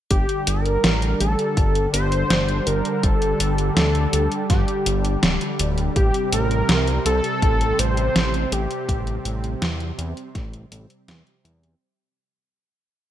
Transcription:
0.10 0.26 G1 loud
0.10 5.92 D3 medium
0.10 11.77 G3 medium
0.10 0.49 G4 loud
0.10 kick loud
0.10 closed hi-hat medium
0.29 closed hi-hat soft
0.47 0.78 G1 medium
0.47 1.20 A#4 loud
0.47 closed hi-hat loud
0.66 closed hi-hat soft
0.84 1.14 A1 loud
0.84 snare loud
0.84 closed hi-hat medium
1.02 closed hi-hat soft
1.20 1.36 A1 medium
1.20 1.90 A4 loud
1.20 closed hi-hat medium
1.39 closed hi-hat soft
1.57 1.87 G1 medium
1.57 kick loud
1.57 closed hi-hat medium
1.75 closed hi-hat soft
1.93 2.24 G1 medium
1.93 2.68 C5 loud
1.93 closed hi-hat loud
2.12 closed hi-hat soft
2.30 2.61 G1 medium
2.30 snare loud
2.30 closed hi-hat medium
2.49 closed hi-hat soft
2.67 2.82 G1 loud
2.67 3.04 A#4 loud
2.67 closed hi-hat loud
2.85 closed hi-hat soft
3.03 3.34 G1 medium
3.03 3.76 A4 loud
3.03 kick loud
3.03 closed hi-hat medium
3.22 closed hi-hat soft
3.40 3.70 G1 medium
3.40 closed hi-hat loud
3.58 closed hi-hat soft
3.76 4.07 D2 medium
3.76 4.46 A4 loud
3.76 snare loud
3.76 closed hi-hat medium
3.95 closed hi-hat soft
4.13 4.28 D2 medium
4.13 closed hi-hat medium
4.32 closed hi-hat soft
4.49 4.65 G1 loud
4.49 5.19 G4 medium
4.49 kick loud
4.49 snare soft
4.49 closed hi-hat medium
4.68 closed hi-hat soft
4.86 5.17 G1 medium
4.86 closed hi-hat loud
5.05 closed hi-hat soft
5.23 5.38 D1 loud
5.23 snare loud
5.23 closed hi-hat medium
5.41 closed hi-hat soft
5.59 5.90 D1 loud
5.59 closed hi-hat loud
5.78 closed hi-hat soft
5.96 6.11 A1 medium
5.96 11.77 C3 medium
5.96 6.30 G4 loud
5.96 kick loud
5.96 closed hi-hat medium
6.14 closed hi-hat soft
6.33 6.63 A1 medium
6.33 7.02 A#4 loud
6.33 closed hi-hat medium
6.51 closed hi-hat soft
6.69 7.00 C2 loud
6.69 snare loud
6.69 closed hi-hat medium
6.87 closed hi-hat soft
7.06 7.21 C2 medium
7.06 7.81 A4 loud
7.06 closed hi-hat medium
7.24 closed hi-hat soft
7.42 7.73 A1 medium
7.42 kick loud
7.42 closed hi-hat medium
7.61 closed hi-hat soft
7.79 8.09 A1 medium
7.79 8.54 C5 loud
7.79 closed hi-hat loud
7.97 closed hi-hat soft
8.15 8.46 A1 medium
8.15 snare loud
8.15 closed hi-hat medium
8.34 closed hi-hat soft
8.52 8.67 A1 medium
8.52 9.62 G4 loud
8.52 closed hi-hat loud
8.71 closed hi-hat soft
8.89 9.19 A1 loud
8.89 kick loud
8.89 closed hi-hat medium
9.07 closed hi-hat soft
9.25 9.56 A1 medium
9.25 closed hi-hat medium
9.44 closed hi-hat soft
9.62 9.92 E2 medium
9.62 snare loud
9.62 closed hi-hat medium
9.80 closed hi-hat soft
9.98 10.14 E2 medium
9.98 closed hi-hat medium
10.17 closed hi-hat soft
10.35 10.65 A1 medium
10.35 kick loud
10.35 snare soft
10.35 closed hi-hat medium
10.54 closed hi-hat soft
10.72 10.87 A1 medium
10.72 closed hi-hat loud
10.90 closed hi-hat soft
11.08 11.23 E2 loud
11.08 snare loud
11.08 closed hi-hat medium
11.27 closed hi-hat soft
11.45 11.75 E2 loud
11.45 closed hi-hat medium
11.63 closed hi-hat soft

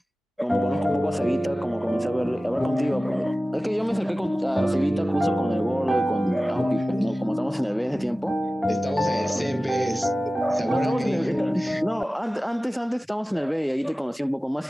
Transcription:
0.50 2.54 G2 soft
0.50 0.85 B4 soft
0.50 0.83 F5 medium
0.85 2.21 D3 soft
0.85 1.20 A4 soft
0.85 1.19 F5 medium
1.19 2.22 F3 soft
1.19 1.87 F4 soft
1.19 1.85 D5 soft
1.87 2.56 B3 soft
1.87 2.58 D5 medium
1.92 2.55 F4 soft
2.24 2.57 F3 soft
2.55 4.52 C3 soft
2.55 3.52 D#5 medium
2.60 3.54 G4 soft
2.91 3.89 G3 soft
3.23 4.21 D#4 soft
3.90 4.55 G3 soft
4.22 4.55 D#4 soft
4.56 6.51 G2 soft
4.56 5.14 F4 soft
4.56 5.18 D5 medium
4.91 6.19 D3 soft
5.14 5.22 G5 soft
5.21 6.22 F3 soft
5.21 5.85 B4 soft
5.21 5.84 F5 medium
5.88 6.53 B3 soft
5.88 6.52 B4 medium
5.88 6.57 G5 medium
6.24 6.55 F3 soft
6.55 8.59 C3 soft
6.55 7.90 G4 soft
6.55 7.89 D#5 medium
6.89 7.91 G3 soft
7.25 8.25 D#4 soft
7.93 8.61 G3 soft
8.27 8.62 D#4 soft
8.27 8.62 A#4 soft
8.27 8.64 G5 soft
8.62 10.65 G2 soft
8.62 8.97 B4 soft
8.62 9.00 F5 medium
8.97 10.32 D3 soft
8.97 9.65 C5 soft
8.97 9.64 A5 medium
9.35 10.66 B2 soft
9.68 10.01 B4 soft
9.68 10.00 G5 medium
10.02 10.67 D4 soft
10.02 10.35 B4 soft
10.02 10.37 F5 medium
10.35 10.68 B3 soft
10.35 10.68 B4 soft
10.35 10.66 G5 medium
10.68 12.03 C3 soft
10.68 11.97 A#4 soft
10.68 11.96 G5 medium
11.03 12.03 G3 soft
11.34 12.03 D#4 soft
11.67 11.98 D#5 soft

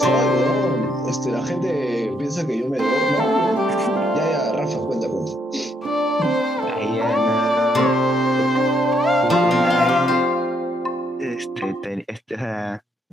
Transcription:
0.00 2.39 C3 medium
0.00 3.60 D4 medium
0.00 0.38 F4 medium
0.00 0.91 G4 medium
0.00 0.63 A4 soft
0.00 0.82 C5 medium
0.04 2.78 C4 medium
0.04 0.82 C5 medium
0.04 high woodblock medium
0.83 high woodblock soft
2.78 6.24 C4 medium
2.78 3.15 C5 medium
2.78 3.22 C5 medium
3.17 6.62 A3 medium
3.17 3.53 A4 medium
3.17 3.57 A4 medium
3.56 3.88 G3 medium
3.56 3.98 G4 medium
3.89 4.01 G3 soft
3.95 9.06 F3 medium
3.95 4.53 F4 medium
5.84 7.02 D4 medium
5.84 6.23 D5 medium
5.84 6.21 D5 medium
6.22 6.56 C4 medium
6.22 6.62 C5 medium
6.22 6.64 C5 medium
6.57 7.79 C4 soft
6.57 7.02 A4 medium
6.62 11.05 A3 medium
6.62 7.03 A4 medium
7.00 8.56 D4 medium
7.00 7.77 D5 medium
7.00 7.72 D5 medium
7.72 9.31 C3 medium
7.72 7.80 D5 soft
7.76 11.79 C4 medium
7.76 8.94 C5 medium
7.76 9.31 C5 medium
7.76 high woodblock medium
8.55 11.84 D4 medium
8.55 high woodblock soft
8.55 low woodblock soft
8.92 9.31 F5 medium
9.30 11.60 F3 medium
9.30 10.09 F4 medium
9.30 10.42 F5 medium
9.30 10.43 F5 loud
9.30 high woodblock medium
9.51 11.03 C4 soft
9.70 11.22 F4 soft
9.89 11.41 G4 soft
10.08 11.84 F4 medium
10.08 11.60 C5 soft
10.08 high woodblock soft
10.08 low woodblock soft
10.85 high woodblock medium
11.62 high woodblock soft
11.62 low woodblock soft

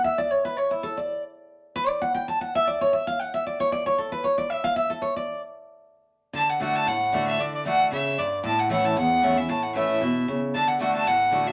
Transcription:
0.04 0.18 E5 medium
0.18 0.31 D5 loud
0.31 0.44 C#5 medium
0.45 0.57 B4 medium
0.57 0.70 C#5 loud
0.71 0.83 E4 medium
0.83 0.97 A4 medium
0.97 1.22 D5 medium
1.76 1.88 B4 loud
1.88 2.01 D5 medium
2.02 2.14 F#5 medium
2.15 2.28 G5 medium
2.28 2.40 A5 loud
2.41 2.54 F#5 medium
2.55 2.67 E5 loud
2.67 2.81 D5 medium
2.81 2.93 C#5 loud
2.93 3.07 E5 medium
3.07 3.19 F5 medium
3.19 3.33 F#5 loud
3.34 3.45 E5 loud
3.47 3.60 D5 medium
3.60 3.72 C#5 loud
3.72 3.85 D5 loud
3.86 3.98 C#5 loud
3.98 4.12 A4 medium
4.12 4.24 B4 medium
4.24 4.37 C#5 medium
4.38 4.50 D5 medium
4.50 4.64 E5 medium
4.64 4.76 F5 loud
4.76 4.90 E5 medium
4.90 5.02 A4 medium
5.02 5.16 C#5 medium
5.16 5.41 D5 medium
6.33 6.59 D3 medium
6.33 6.51 A5 loud
6.49 6.61 F#5 medium
6.60 6.85 D3 medium
6.60 6.85 A3 medium
6.60 6.86 D4 medium
6.60 6.86 F#4 medium
6.60 6.77 F#5 loud
6.75 6.89 A5 loud
6.86 7.36 A2 medium
6.86 7.26 F#5 medium
7.12 7.37 D3 medium
7.12 7.38 A3 medium
7.12 7.38 D4 medium
7.12 7.39 F#4 loud
7.27 7.41 E5 medium
7.39 7.64 D3 medium
7.39 7.53 D5 medium
7.54 7.65 D5 medium
7.65 7.90 D3 medium
7.65 7.91 A3 medium
7.65 7.91 D4 medium
7.65 7.91 F#4 medium
7.65 7.90 F#5 loud
7.92 8.17 C#3 medium
7.92 8.20 E5 loud
8.18 8.43 G2 medium
8.18 8.38 D5 medium
8.44 8.94 A2 loud
8.44 8.60 A5 loud
8.59 8.70 F#5 medium
8.69 8.95 E3 medium
8.69 8.95 A3 medium
8.69 8.96 C#4 medium
8.69 8.96 E4 medium
8.69 8.86 F#5 medium
8.85 8.97 A5 loud
8.97 9.47 E2 medium
8.97 9.39 F#5 loud
9.22 9.36 E3 medium
9.22 9.36 A3 medium
9.22 9.37 C#4 medium
9.22 9.35 E4 medium
9.36 9.49 C#4 soft
9.36 9.48 E4 medium
9.36 9.51 E5 medium
9.49 9.99 A2 loud
9.49 9.64 A5 medium
9.62 9.74 F#5 medium
9.74 10.00 E3 medium
9.74 10.00 A3 loud
9.74 10.01 C#4 medium
9.74 10.01 E4 medium
9.74 10.38 E5 loud
10.02 10.26 B2 medium
10.28 10.53 C#3 medium
10.54 10.78 D3 medium
10.54 10.70 A5 loud
10.68 10.80 F#5 medium
10.79 11.05 D3 medium
10.79 11.05 A3 medium
10.79 11.05 D4 loud
10.79 11.06 F#4 medium
10.79 10.93 F#5 medium
10.95 11.09 A5 loud
11.06 11.52 A2 medium
11.06 11.48 F#5 loud
11.31 11.45 D3 medium
11.31 11.46 A3 medium
11.31 11.46 D4 medium
11.31 11.45 F#4 medium
11.46 11.52 D4 soft
11.46 11.52 F#4 medium
11.46 11.52 E5 medium

